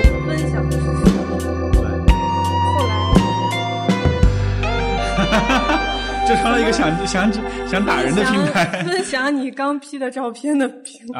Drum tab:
CC |------------------------|x-----------------------|
HH |x-x-x-x-x-x-x-x-x-x-x---|------------------------|
SD |------o-----------o---o-|------------------------|
FT |-----------------------o|------------------------|
BD |o---------o-o-----------|o-----------------------|